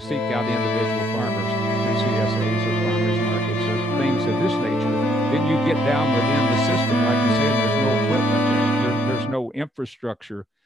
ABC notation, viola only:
X:1
M:6/8
L:1/16
Q:3/8=52
K:Am
V:1 name="Viola"
A,6 G,6 | F,6 F,6 | A,2 B,2 C2 C6 | B,2 A,2 ^G,2 B,4- B, z |]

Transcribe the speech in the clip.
seek out individual farmers through CSAs or farmers markets or things of this nature, then you get down within the system, like you say, and there's no equipment there. There there's no infrastructure